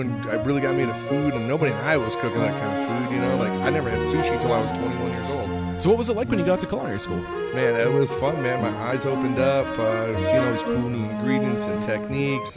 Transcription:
<<
  \new Staff \with { instrumentName = "Violin section" } { \time 6/8 \key bes \minor \tempo 4. = 77 r8 <des'' f''>4. <des'' f''>4 | <des'' f''>8 <des'' f''>4. <des'' f''>4 | <bes' ges''>4. <bes' ges''>4. | <a' f''>2~ <a' f''>8 r8 |
r4 <des'' f''>8 r4 <des'' f''>8 | r4 <des'' f''>8 r4 <des'' f''>8 | \key des \major r4 <des'' f''>8 r4 <des'' ees''>8 | r4 <des'' f''>8 r4 <c'' ees''>8 | }
  \new Staff \with { instrumentName = "Violin section" } { \time 6/8 \key bes \minor r4. des''4. | bes'4. aes'4. | ges'4. bes'4. | a'2~ a'16 r8. |
r4. bes'4.~ | bes'4. aes'4. | \key des \major des''4. bes'4. | aes'2~ aes'16 r16 c'''8 | }
  \new Staff \with { instrumentName = "Viola section" } { \time 6/8 \key bes \minor des'8 ees'8 f'4 aes'8 bes'8 | aes'8 ges'16 f'16 f'8 ees'8 des'8 c'8 | des'8 ees'8 f'8 ges'8 f'8 ees'16 des'16 | c'4. r4. |
des'8 ees'8 f'4 aes'8 bes'8 | aes'8 ges'16 f'16 f'8 ees'8 des'8 c'8 | \key des \major des'8 ees'8 f'8 ees'8 des'16 ees'16 bes8 | aes2~ aes8 r8 | }
  \new Staff \with { instrumentName = "Cello section" } { \clef bass \time 6/8 \key bes \minor bes,4. bes,4. | des4. des4. | ges,4. ees,4. | f,2~ f,8 r8 |
bes,4. f,4. | des4. aes,4. | \key des \major f,4. ges,4. | aes,4. aes,4. | }
>>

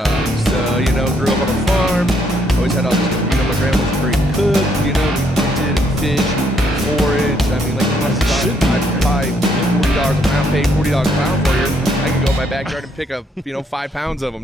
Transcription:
<<
  \new Staff \with { instrumentName = "Overdriven electric guitar" } { \clef bass \time 4/4 \key d \minor \tempo 4 = 147 <d, a, d>8 <d, a,>8 <d, a,>8 <d, a,>8 <d, a,>8 <d, a,>8 <d, a,>8 <d, a,>8 | <bes, f bes>8 <bes, f>8 <bes, f>8 <bes, f>8 <bes, f>8 <bes, f>8 <bes, f>8 <bes, f>8 | <g, d g>8 <g, d>8 <g, d>8 <g, d>8 <g, d>8 <g, d>8 <g, d>8 <g, d>8 | <f, c f>8 <f, c>8 <f, c>8 <f, c>8 <f, c>8 <f, c>8 <f, c>8 <f, c>8 |
<d, a, d>8 <d, a,>8 <d, a,>8 <d, a,>8 <d, a,>8 <d, a,>8 <d, a,>8 <d, a,>8 | <bes, f bes>8 <bes, f>8 <bes, f>8 <bes, f>8 <bes, f>8 <bes, f>8 <bes, f>8 <bes, f>8 | <g, d g>8 <g, d>8 <g, d>8 <g, d>8 <g, d>8 <g, d>8 <g, d>8 <g, d>8 | <f, c f>8 <f, c>8 <f, c>8 <f, c>8 r2 | }
  \new Staff \with { instrumentName = "Fingered electric bass" } { \clef bass \time 4/4 \key d \minor d,,8 d,,8 d,,8 d,,8 d,,8 d,,8 d,,8 d,,8 | bes,,8 bes,,8 bes,,8 bes,,8 bes,,8 bes,,8 bes,,8 a,,8 | g,,8 g,,8 g,,8 g,,8 g,,8 g,,8 g,,8 g,,8 | f,,8 f,,8 f,,8 f,,8 f,,8 f,,8 f,,8 c,8 |
d,,8 d,,8 d,,8 d,,8 d,,8 d,,8 d,,8 c,8 | bes,,8 bes,,8 bes,,8 bes,,8 bes,,8 bes,,8 bes,,8 bes,,8 | g,,8 g,,8 g,,8 g,,8 g,,8 g,,8 g,,8 g,,8 | f,,8 f,,8 f,,8 f,,8 r2 | }
  \new DrumStaff \with { instrumentName = "Drums" } \drummode { \time 4/4 <hh bd>8 hh8 <hh bd sn>8 hh8 <hh bd>8 hh8 <hh sn>8 hh8 | <hh bd>8 hh8 <hh bd sn>8 hh8 <hh bd>8 hh8 <hh sn>8 hh8 | <hh bd>8 <hh sn>8 <hh bd sn>8 hh8 <hh bd>8 hh8 <hh sn>8 hh8 | <hh bd>8 hh8 <hh sn>8 hh8 <hh bd>8 hh8 <hh sn>8 hh8 |
<hh bd>8 <hh sn>8 <hh bd sn>8 hh8 <hh bd>8 hh8 <hh sn>8 hh8 | <hh bd>8 hh8 <hh bd sn>8 hh8 <hh bd>8 hh8 <hh sn>8 hh8 | <hh bd>8 hh8 <hh bd sn>8 hh8 <hh bd>8 hh8 <hh sn>8 hh8 | <hh bd>8 hh8 <hh sn>8 hh8 <cymc bd>4 r4 | }
>>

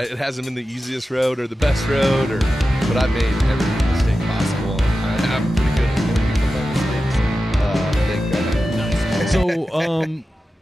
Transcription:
<<
  \new Staff \with { instrumentName = "Lead electric guitar" } { \time 4/4 \key a \minor \tempo 4 = 152 r1 | r1 | r1 | r1 |
r1 | c''4. d''2 e''8 | }
  \new Staff \with { instrumentName = "Distorted electric guitar" } { \clef bass \time 4/4 \key a \minor r1 | <a, e a>4 <c g c'>8 <a, e>8 <d a d'>8 <c g c'>8 <a, e>8 <a, e a>8~ | <a, e a>8 <c g c'>8 <a, e a>8 <e b e'>8 <a, e>8 <a, e a>8 <g, d g>8 <a, e>8 | <a, e a>4 <c g c'>8 <a, e>8 <d a d'>8 <c g c'>8 <a, e>8 <a, e a>8 |
<d a d'>4 <c g c'>4 <a, e a>4 <g, d g>4 | <a, e a>8 <a, e>8 <a, e a>8 <a, e>8 <a, e>8 <a, e a>8 <a, e>8 <a, e>8 | }
  \new Staff \with { instrumentName = "Picked electric bass" } { \clef bass \time 4/4 \key a \minor r1 | a,,4 c,8 a,,8 d,8 c,8 a,,8 a,,8~ | a,,8 c,8 a,,8 e,8 a,,8 a,,8 g,,8 a,,8 | a,,4 c,8 a,,8 d,8 c,8 a,,8 a,,8 |
d,4 c,4 a,,4 g,,4 | a,,8 a,,8 e,8 a,,8 a,,8 a,,8 g,8 g,,8 | }
  \new DrumStaff \with { instrumentName = "Drums" } \drummode { \time 4/4 hh4 hh4 hh4 hh4 | <hho bd>4 <hho sn>4 <hho bd>8 bd8 <hho sn>8 bd8 | <hho bd>16 sn16 bd8 <hho sn>8 bd8 <hho bd>4 <hho sn>4 | <hho bd>4 <hho sn>4 <hho bd>8 bd8 <hho sn>8 bd8 |
<hho bd>4 <hho sn>4 bd4 bd8 sn8 | <hho bd>8 hho8 <hho sn>8 <hho bd>8 hho8 <hho bd>8 <hho sn>8 <hho bd>8 | }
>>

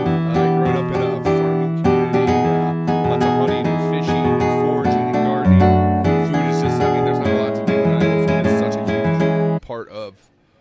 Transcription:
\new Staff \with { instrumentName = "Nylon-string guitar" } { \time 4/4 \key e \minor \tempo 4 = 100 << { <b d' g'>16 r16 <b d' g'>8. r16 <b d' g'>16 r16 <b d' g'>8. r16 <b d' g'>16 r16 <b d' g'>16 <b dis' gis'>16~ | \key e \major <b dis' gis'>8 r16 <b dis' gis'>8 <b dis' gis'>8 <b dis' gis'>16 <b dis' gis'>8. <b dis' gis'>8 <b dis' gis'>8. | <a d' fis'>8 <a d' fis'>8 r16 <a d' fis'>8. <b d' gis'>16 r16 <b d' gis'>8. <b d' gis'>8. | <gis cis' e'>8. <gis cis' e'>8 <gis cis' e'>8 <gis cis' e'>16 <gis cis' e'>8. <gis cis' e'>8 <gis cis' e'>8. | } \\ { e4 b,4 e4 b,4 | e4 b,4 e4 b,4 | b,4 fis,4 e4 b,4 | a,4 e4 a,4 e4 | } >> }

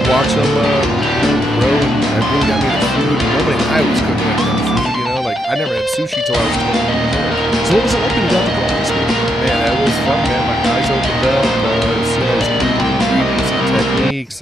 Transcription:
<<
  \new Staff \with { instrumentName = "Lead electric guitar" } { \time 4/4 \key ees \lydian \tempo 4 = 153 a'8 c''8 a'8 g'8 f'8 g'8 d'4~ | d'4 r8 c'''8 a''16 gis''16 g''16 f''16 d''16 c''16 a'8 | f'2 r4 d'''8 r16 d'''16 | c'''16 a''16 c'''16 a''16 g''16 f''16 g''16 f''16 d''16 c''16 c''8 c''8 d''8 |
ees''8 g''8 f''8 ees''4 bes'4 c''8 | bes'8 bes'8 d''8 ees''4 bes'8 bes'4 | f''4 ees''8 f''8 g''4 f''8 f''8 | ees''8 c''8 c''8 bes'4. c''8 d''8 |
ees''8 g''8 f''8 ees''4 bes'4 c''8 | }
  \new Staff \with { instrumentName = "Distorted electric guitar" } { \clef bass \time 4/4 \key ees \lydian <d, a, d>1 | <d, a, d>2. <c g c'>4 | <d, a, d>1 | r1 |
r1 | r1 | r1 | r1 |
<c g c'>8 <c g c'>8 <c g c'>8 <c g c'>8 <c g c'>8 <c g c'>8 <c g c'>8 <c g c'>8 | }
  \new Staff \with { instrumentName = "Distorted electric guitar" } { \clef bass \time 4/4 \key ees \lydian <d, a, d>8 <d, a,>8 <d, a,>8 <d, a, d>8 <d, a,>8 <d, a, d>8 <d, a,>8 <d, a,>8 | <d, a, d>8 <d, a,>8 <d, a,>8 <d, a, d>8 <d, a,>8 <d, a, d>8 <c g c'>8 <c g>8 | <d, a, d>8 <d, a,>8 <d, a,>8 <d, a, d>8 <d, a,>8 <d, a, d>8 <d, a,>8 <d, a,>8 | r1 |
<ees, bes, ees>2~ <ees, bes, ees>8 <ees, bes, ees>8 <ees, bes, ees>4 | <ees, bes, ees>2~ <ees, bes, ees>8 <ees, bes, ees>8 <ees, bes, ees>4 | <ees, bes, ees>2~ <ees, bes, ees>8 <ees, bes, ees>8 <ees, bes, ees>4 | <ees, bes, ees>2~ <ees, bes, ees>8 <ees, bes, ees>8 <ees, bes, ees>4 |
<c g c'>2~ <c g c'>8 <c g c'>8 <c g c'>4 | }
  \new Staff \with { instrumentName = "Distorted electric guitar" } { \clef bass \time 4/4 \key ees \lydian <d, a, d>8 <d, a,>8 <d, a,>8 <d, a, d>8 <d, a,>8 <d, a, d>8 <d, a,>8 <d, a,>8 | <d, a, d>8 <d, a,>8 <d, a,>8 <d, a, d>8 <d, a,>8 <d, a, d>8 <c g c'>8 <c g>8 | <d, a, d>8 <d, a,>8 <d, a,>8 <d, a, d>8 <d, a,>8 <d, a, d>8 <d, a,>8 <d, a,>8 | r1 |
<ees, bes, ees>4. <ees, bes, ees>4. <ees, bes, ees>4 | <ees, bes, ees>4. <ees, bes, ees>4. <ees, bes, ees>4 | <ees, bes, ees>4. <ees, bes, ees>4. <ees, bes, ees>4 | <ees, bes, ees>4. <ees, bes, ees>4. <ees, bes, ees>4 |
<c g c'>4. <c g c'>4. <c g c'>4 | }
  \new Staff \with { instrumentName = "Picked electric bass" } { \clef bass \time 4/4 \key ees \lydian d,,8 d,,8 d,,8 d,,8 f,,8 d,,8 d,,8 a,,8 | d,,8 d,,8 d,,8 d,,8 f,,8 d,,8 c,8 c,8 | d,,8 d,,8 d,,8 d,,8 f,,8 d,,8 d,,8 d,,8 | r1 |
ees,,8 ees,,8 ees,,8 ees,,8 ees,8 ees,,8 ees,,8 c,8 | ees,,8 ees,,8 bes,,8 ees,,8 ees,,8 ees,,8 bes,,8 ees,,8 | ees,,8 ees,,8 ees,,8 ees,,8 ees,8 ees,,8 ees,,8 c,8 | ees,,8 ees,,8 bes,,8 ees,,8 ees,,8 ees,,8 bes,,8 bes,,8 |
c,8 c,8 c,8 c,8 c,8 c,8 c,8 bes,,8 | }
  \new DrumStaff \with { instrumentName = "Drums" } \drummode { \time 4/4 <cymc bd>8 <bd cymr>8 <cymr sn>16 sn16 cymr8 <bd cymr>8 cymr8 <cymr sn>8 cymr8 | <bd cymr>8 <bd cymr>8 <cymr sn>8 cymr8 <bd cymr>8 <bd cymr>8 <cymr sn>8 cymr8 | <bd cymr>8 <bd cymr>8 <cymr sn>8 cymr8 <bd cymr>8 cymr8 <cymr sn>8 cymr8 | <cymc bd>4 r4 r4 r4 |
<cymc bd>8 bd8 <cymc sn>4 <cymc bd>4 <cymc sn>8 bd8 | <cymc bd>8 bd8 <cymc sn>4 <cymc bd>4 <cymc sn>8 bd8 | <cymc bd>8 bd8 <cymc sn>4 <cymc bd>4 <cymc sn>8 bd8 | <cymc bd>8 bd8 <cymc sn>4 <cymc bd>4 tommh8 bd8 |
<cymc bd>8 bd8 <cymc sn>4 <cymc bd>4 <cymc sn>8 bd8 | }
>>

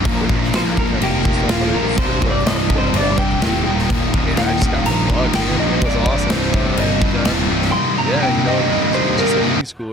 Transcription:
<<
  \new Staff \with { instrumentName = "Clean electric guitar" } { \time 4/4 \key c \minor \tempo 4 = 125 r4 c''8 bes'8 g'4 f'8 bes'8 | \tuplet 3/2 { c''4 d''8 ees''4 c''8 } d''8 g''4. | r4 g''4 bes''4 g''8 ees''8 | d''4 c''4 ees''8 r4. |
c'''8 bes''8 g''8 ees''4 c''8 bes'8 r8 | }
  \new Staff \with { instrumentName = "Distorted electric guitar" } { \clef bass \time 4/4 \key c \minor <bes, f bes ees' f' bes'>4 <bes, f bes ees' f' bes'>8 <bes ees' f' bes'>4. <bes ees' f' bes'>8 <bes ees' f' bes'>8 | <c, g, c g d'>4 <c, g, c g d'>8 <c g d'>4. <g, c g d'>8 <ees, bes, ees g bes ees'>8 | <ees, bes, ees g bes ees'>4 <ees, bes, ees g bes ees'>8 <ees g bes ees'>4. <ees g bes ees'>8 <ees g bes ees'>8 | <c, g, c g d'>4 <c, g, c g d'>8 <c g d'>4. <g, c g d'>8 <c g d'>8 |
<c, g, c g bes ees'>4 <c, g, c g bes ees'>8 <c g bes ees'>4. <c g bes ees'>8 <c g bes ees'>8 | }
  \new Staff \with { instrumentName = "Distorted electric guitar" } { \clef bass \time 4/4 \key c \minor <bes, f bes ees' f' bes'>8 <bes ees' f' bes'>8 <bes ees' f' bes'>8 <bes, f bes ees' f' bes'>8 <bes ees' f' bes'>8 <bes ees' f' bes'>8 <bes, f bes ees' f' bes'>8 <bes ees' f' bes'>8 | <c, g, c g d'>8 <c g d'>8 <g, c g d'>8 <c, g, c g d'>8 <g, c g d'>8 <c g d'>8 <c, g, c g d'>8 <ees, bes, ees g bes ees'>8 | <ees, bes, ees g bes ees'>8 <ees g bes ees'>8 <ees g bes ees'>8 <ees, bes, ees g bes ees'>8 <ees g bes ees'>8 <ees g bes ees'>8 <ees, bes, ees g bes ees'>8 <ees g bes ees'>8 | <c, g, c g d'>8 <c g d'>8 <g, c g d'>8 <c, g, c g d'>8 <g, c g d'>8 <c g d'>8 <c, g, c g d'>8 <c g d'>8 |
<c, g, c g bes ees'>8 <c g bes ees'>8 <c g bes ees'>8 <c, g, c g bes ees'>8 <c g bes ees'>8 <c g bes ees'>8 <c, g, c g bes ees'>8 <c g bes ees'>8 | }
  \new Staff \with { instrumentName = "Overdriven electric guitar" } { \clef bass \time 4/4 \key c \minor <bes, f bes>8 <bes, f bes>8 <bes, f bes>8 <bes, f bes>8 <bes, f bes>8 <bes, f bes>8 <bes, f bes>8 <bes, f bes>8 | <c, g, c>8 <c, g, c>8 <c, g, c>8 <c, g, c>8 <c, g, c>8 <c, g, c>8 <c, g, c>8 <ees, bes, ees>8 | <ees, bes, ees>8 <ees, bes, ees>8 <ees, bes, ees>8 <ees, bes, ees>8 <ees, bes, ees>8 <ees, bes, ees>8 <ees, bes, ees>8 <ees, bes, ees>8 | <c, g, c>8 <c, g, c>8 <c, g, c>8 <c, g, c>8 <c, g, c>8 <c, g, c>8 <c, g, c>8 <c, g, c>8 |
<c, g, c>8 <c, g, c>8 <c, g, c>8 <c, g, c>8 <c, g, c>8 <c, g, c>8 <c, g, c>8 <c, g, c>8 | }
  \new Staff \with { instrumentName = "Picked electric bass" } { \clef bass \time 4/4 \key c \minor bes,,8 bes,,8 bes,,4 f,,4 ees,,8 bes,,8 | c,,8 c,,8 c,,4 g,,4 ees,,8 ees,,8 | ees,,8 ees,,8 ees,,4 bes,,4 g,,8 bes,,8 | c,,8 c,,8 c,,4 g,,4 ees,,8 c,,8 |
r1 | }
  \new DrumStaff \with { instrumentName = "Drums" } \drummode { \time 4/4 <cymc bd>8 bd8 <cymc sn>8 bd8 cymc8 bd8 <cymc sn>4 | <cymc bd>8 bd8 <cymc sn>8 bd8 cymc8 bd8 <cymc sn>8. sn16 | <cymc bd>8 bd8 <cymc sn>8 bd8 cymc8 bd8 <cymc sn>4 | <cymc bd>8 bd8 <cymc sn>8 bd8 cymc8 bd8 <cymc sn>8. sn16 |
r4 r4 r4 r4 | }
>>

